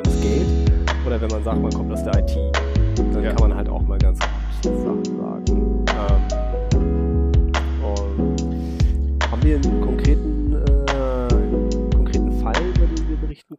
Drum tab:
CC |x---------------|----------------|----------------|----------------|
HH |x---x-x-x-x-x-x-|x---x-x-x-x-x-x-|x---x-x-x-x-x-x-|x---x-x-x-x-x-x-|
CP |----x-------x---|----x-------x---|----x-------x---|----x-------x---|
BD |o--o------o--o--|o--o---------o--|o--o------o--o--|o--o--o--o---o--|